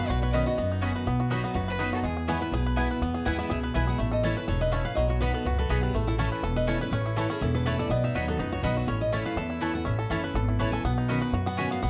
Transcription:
Already playing: B3
0.00 B4
0.09 B1 B2 F#4 B4
0.22 B4 C#5
0.33 B2 D#3 B3 C#4 F#4 D#5 B5
0.46 F#4 D#5
0.57 F#1 F#2 B3
0.72 D#4
0.81 B2 D#3 C#4 F#4 D#5 B5
0.96 B4
1.06 B1 B2 B3
1.20 F#4
1.30 F#3 B3 D#4 F#4 C#5 D#5 B5
1.44 B3 B4
1.54 F#1 F#2 F#4 B4
1.68 B4
1.79 F#3 B3 D#4 F#4 D#5 B5
1.93 F#4 A4
2.03 E2 G#3 G#4
2.17 G#4
2.27 E3 G#3 B3 E4 B4 C#5 G#5
2.41 B3 E4 B4
2.52 B1 B2 G#4 B4
2.66 B4
2.76 E3 G#3 B3 E4 B4 G#5
2.91 B3 E4 B4
3.01 E2 B3
3.14 G#4
3.25 D#2 E3 G#3 B3 E4 B4 F#5 G#5
3.38 B3 E5
3.50 C#2 B2 G#4 E5
3.63 B4
3.74 B1 E3 G#3 B3 E4 B4 G#5
3.87 G#4 F#5
3.98 A1 A2 A3 E5
4.11 A4 D#5
4.23 E3 A3 C#4 E4 C#5 A5
4.37 C#4 E4 B4
4.48 E1 G#2 A4 C#5
4.61 B4 D#5
4.72 A2 A3 C#4 E4 C#5 E5 A5
4.85 B4 F5
4.95 B1 B2 F#3 D#5
5.08 F#4 C#5
5.20 F#3 B3 D#4 F#4 B4 D#5 B5
5.34 A4 B4
5.45 C#2 F#2 F#4 B4
5.59 A4 B4
5.69 B1 F#3 B3 D#4 F#4 G#4 D#5 B5
5.83 G4 B4
5.94 A1 A2 A3 A4
6.07 E4 A4
6.18 E3 A3 C#4 E4 C#5 A5
6.32 B4
6.43 E1 E2 A4
6.56 B4 D#5
6.67 E3 A3 C#4 E4 C#5 A5
6.80 C#4 E4 B4
6.91 A1 A2 C#4 C#5
7.06 E4
7.16 E3 A3 C#4 E4 A4 B4 C#5 A5
7.30 C#4 E4 G#4
7.41 E1 E2 E4 A4
7.55 A4 B4
7.65 E3 A3 C#4 E4 B4 C#5 A5
7.79 A4 D5
7.89 B1 B2 B3 D#5
8.04 D#4 E5
8.15 D#2 F#3 B3 D#4 F#4 C#5 D#5 B5
8.28 B3 A4
8.38 C#2 F#2 D#4 B4
8.52 F#4 C#5
8.63 B1 F#3 B3 D#4 F#4 B4 D#5 B5
8.77 F#4 E5
8.87 A1 A2 C#4 C#5
9.01 D#5
9.12 E3 A3 C#4 E4 C#5 E5 A5
9.25 B4 F5
9.36 E2 A4 E5
9.50 E4
9.60 E3 A3 C#4 E4 B4 C#5 A5
9.74 C#4 E4 A4 F#5
9.85 A1 A2 C#4 E5
9.99 A4
10.10 F#1 E3 A3 C#4 E4 C#5 A5
10.24 C#4 E4 B4
10.34 G#1 E2 A4
10.49 E4
10.59 A1 E3 A3 C#4 E4 B4 C#5 A5
10.72 C#4 E4 A4 G#5
10.83 B1 B2 B3 F#5
10.98 D#4
11.08 B2 D#3 C#4 F#4 D#5 B5
11.22 B4
11.32 F#2 F#4
11.46 B3 F#5
11.57 B2 D#3 C#4 F#4 D#5 G#5 B5
11.71 B3 C#4 F#4 F5
11.82 B1 B2 B3 F#5

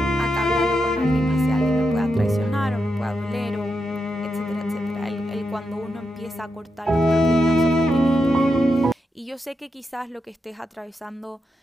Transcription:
Already playing: C#2 F4
0.49 A#4 F5
1.01 D#2 C4
1.61 A#4 D#5
1.91 A#3
2.15 G#2 G#4 C5 D#5
2.21 G#3
6.87 E2 E4 G#4 E5 G#5
7.22 B3 E4
7.56 B3 E4
7.88 B3 C#4 E4
8.21 B3 E4
8.35 C#5 C#6
8.53 B3 E4
8.83 B2 B3 B4 G#5 B5

